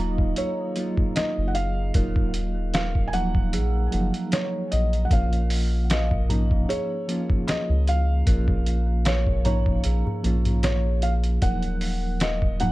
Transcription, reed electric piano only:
Already playing: F#3 A#3
0.00 D#4 F4
0.76 F#3 A#3 D#4 F4
1.94 F#3 A#3 D#4 F4
3.13 F3 F#3 A#3 D#4
3.91 F3 F#3 A#3 D#4
5.10 F3 A#3 C#4 F4
6.29 F3 A#3 C#4 D#4
7.08 F3 A#3 C#4 F4
8.26 F3 A#3 C#4 F4
9.45 F3 A#3 C#4 D#4
10.23 F3 A#3 C#4 F4
11.41 F3 F#3 A#3 D#4
12.60 F3 F#3 A#3 D#4

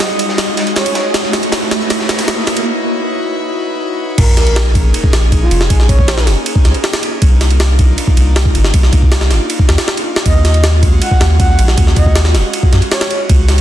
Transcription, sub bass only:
4.18 A#1
5.13 A#1
5.51 F1
5.70 A#1
5.89 A#1
6.27 F1
6.65 C#2
7.22 C2
8.17 C2
8.55 G1
8.74 C2
8.93 C2
9.31 G1
9.69 D#2
10.26 D#2
11.20 D#2
11.58 A#1
11.78 D#2
11.97 D#2
12.34 D#1
12.72 F#2
13.29 C#2

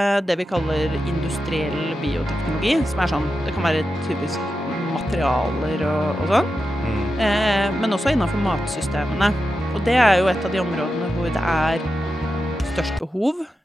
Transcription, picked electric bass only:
0.57 C#2
2.07 G#1
2.81 C#2
3.19 C#2
3.56 F#2
5.07 C#2
5.83 F#2
6.19 F#2
6.57 C#2
8.07 G#1
8.82 C#2
9.20 C#2
9.58 D#2
11.09 A#1
11.85 D#2
12.21 D#2
12.60 C#2

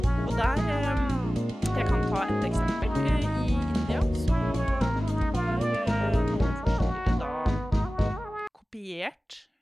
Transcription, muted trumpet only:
0.04 C#4
0.30 A#4
0.56 G#4
0.82 D4
1.63 F#4
2.17 G#4
2.51 E4
2.86 D#4
3.22 D#4
3.49 C#4
4.29 E4
4.55 C#5
4.82 A#4
5.01 E4
5.08 D#4
5.34 F4
5.60 D5
5.87 A#4
6.12 D#4
6.39 C#4
6.65 A#4
6.79 F#4
7.19 B3
7.72 D#4
7.85 F#4
8.18 A#4
8.25 G#4

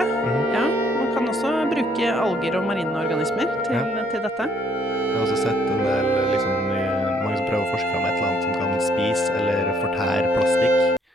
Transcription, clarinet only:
Already playing: A4
0.23 G4
1.16 F4
1.63 E4
2.08 F4
2.99 A4
3.46 A#4
4.40 A4
5.79 C5
6.75 E5
7.21 F5
8.61 C5
9.56 D5
10.04 C5

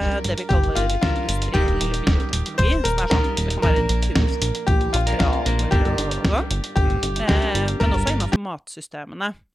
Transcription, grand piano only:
Already playing: A#4
0.49 G4
0.75 F4
1.01 F4
1.54 G4
2.58 C5
2.84 A#4
3.10 A#4
3.62 A#4
4.67 G4
4.93 F4
5.19 F4
5.71 G4
6.76 G4
7.28 G4
7.80 A#4
8.32 G4

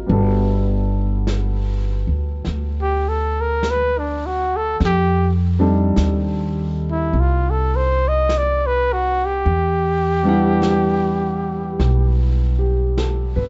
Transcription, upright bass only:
0.09 G1
2.07 D2
2.47 D2
4.81 F2
5.97 D#2
7.13 C2
9.46 E2
11.80 B1
13.36 G1

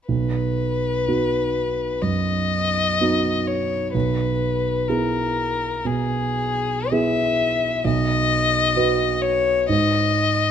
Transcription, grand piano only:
0.08 B1
1.08 B3 D#4 F#4
2.02 F#2
3.01 B3 D#4 F#4
3.94 B1
4.89 B3 E4 G#4
5.85 B2
6.92 B3 E4 G#4
7.85 B1
8.76 F#4 B4
9.69 G#2

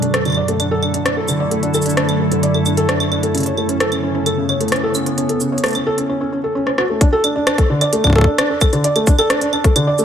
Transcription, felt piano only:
0.02 D4
0.14 A4
0.25 D3
0.37 D5
0.48 A3
0.60 D4
0.71 A4
0.83 D4
0.94 D4
1.06 D4
1.17 A4
1.28 D3
1.40 D5
1.51 A3
1.63 D4
1.74 A4
1.86 D4
1.97 D4
2.09 D4
2.20 A4
2.31 D3
2.43 D5
2.54 A3
2.66 D4
2.77 A4
2.89 D4
3.00 D4
3.12 D4
3.23 A4
3.35 C#3
3.46 C#5
3.57 A3
3.69 C#4
3.80 A4
3.92 C#4
4.03 C#4
4.15 C#4
4.26 A4
4.38 C#3
4.49 C#5
4.60 A3
4.72 C#4
4.83 A4
4.95 C#4
5.06 C#4
5.18 C#4
5.29 A4
5.41 C#3
5.52 C#5
5.64 A3
5.75 C#4
5.86 A4
5.98 C#4
6.09 C#4
6.21 C#4
6.32 C#4
6.44 A4
6.55 C#4
6.67 C#4
6.78 F#4
6.90 A3
7.01 D4
7.12 A4
7.24 D4
7.35 D4
7.47 D4
7.58 A4
7.70 D3
7.81 D5
7.93 A3
8.04 D4
8.16 A4
8.27 D4
8.38 D4
8.50 D4
8.61 A4
8.73 D3
8.84 D5
8.96 A3
9.07 D4
9.19 A4
9.30 D4
9.41 D4
9.53 D4
9.64 A4
9.76 D3
9.87 D5
9.99 A3

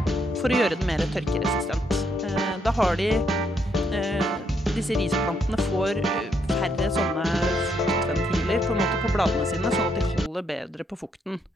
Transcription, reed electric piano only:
0.06 D4 F4 A4 D5
1.27 D4 F4 A4 D5
1.90 D4 G4 A#4 D5
3.10 D4 G4 A#4 D5
3.74 D4 F4 A4 D5
4.95 D4 F4 A4 D5
5.58 D4 G4 A#4 D5
6.50 E4 G4 C5 E5
6.78 E4 G4 C5 D5
6.84 E5
7.43 F4 A4 C5 E5
7.79 F4 A4 C5 E5
8.48 F4 A4 C5 E5
9.27 F4 A4 C5 E5
9.64 F4 A4 C5 E5

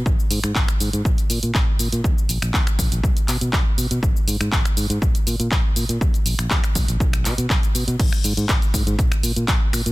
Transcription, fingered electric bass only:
0.06 G#1
0.31 G#2
0.44 G#2
0.55 G#1
0.81 G#2
0.93 G#2
1.05 A#1
1.30 A#2
1.43 A#2
1.55 A#1
1.79 A#2
1.93 A#2
2.29 A#1
2.42 A#1
2.54 D#2
2.79 A#1
2.92 A#1
3.28 B2
3.41 B2
3.53 B1
3.78 B2
3.91 B2
4.03 G#1
4.27 G#2
4.40 G#2
4.52 G#1
4.77 G#2
4.90 G#2
5.02 A#1
5.27 A#2
5.40 A#2
5.51 A#1
5.76 A#2
5.89 A#2
6.26 A#1
6.39 A#1
6.51 D#2
6.75 A#1
6.88 A#1
7.00 B1
7.25 B2
7.38 B2
7.50 B1
7.75 B2
7.87 B2
8.00 G#1
8.24 G#2
8.37 G#2
8.49 G#1
8.74 G#2
8.87 G#2
8.99 A#1
9.23 A#2
9.36 A#2
9.48 A#1
9.73 A#2
9.86 A#2

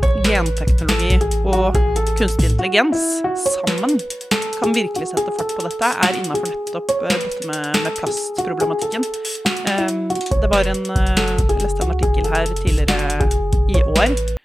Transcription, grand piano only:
0.03 C#5
0.24 B4
0.89 A4
1.21 G#4
1.53 F#4
1.75 G#4
1.96 A4
2.59 F#4
2.92 E4
3.24 F#4
3.46 C#5
3.67 B4
4.32 A4
4.63 G#4
4.96 F#4
5.17 G#4
5.39 A4
6.03 F#4
6.34 G#4
6.89 C#5
7.10 B4
7.74 A4
8.07 G#4
8.38 F#4
8.61 G#4
8.82 A4
9.45 F#4
9.78 E4
10.10 F#4
10.31 C#5
10.53 B4
11.17 A4
11.49 G#4
11.81 F#4
12.03 G#4
12.24 A4
12.89 F#4
13.20 G#4
13.74 C#5
13.96 B4

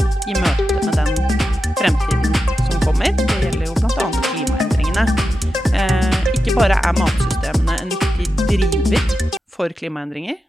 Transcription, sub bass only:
0.35 A#1
0.69 C2
1.16 C2
1.64 D#2
2.11 C2
2.58 G1
3.05 C2
3.53 D#2
4.13 A#1
4.47 C2
4.94 C2
5.42 D#2
5.89 C2
6.36 G1
6.83 C2
7.31 D#2
8.14 C2
8.25 G1
8.72 C2
9.20 D#2

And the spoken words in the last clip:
i møte med den fremtiden som kommer. Det gjelder jo bl.a. klimaendringene. Eh, ikke bare er matsystemene en viktig driver for klimaendringer.